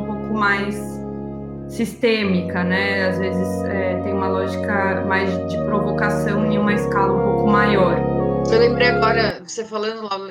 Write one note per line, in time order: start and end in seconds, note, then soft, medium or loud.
0.00 1.84 C#2 soft
0.00 1.85 G#2 soft
0.00 1.85 G#3 soft
0.00 1.85 F4 soft
0.00 1.64 G#4 soft
2.22 5.56 F#2 soft
2.22 4.42 F#3 soft
2.22 4.42 A#3 soft
2.22 3.86 B4 medium
2.22 6.60 D#5 medium
3.90 4.46 A#4 medium
4.45 5.54 F#3 soft
4.45 5.53 A#3 medium
4.45 5.28 C#5 medium
5.29 5.56 D#5 medium
5.55 6.61 D#2 soft
5.55 6.62 F#3 soft
5.55 6.66 A#3 soft
5.55 6.37 C#5 medium
6.37 6.64 B4 medium
6.62 9.30 C#2 medium
6.62 9.30 F3 medium
6.62 9.30 B3 medium
6.62 8.17 A#4 medium
6.62 7.16 C#5 medium
7.15 7.67 F5 medium
7.68 8.18 D#5 medium
8.19 9.30 G#4 medium
8.19 8.71 C#5 medium
8.72 9.21 F5 medium
9.21 9.30 D#5 medium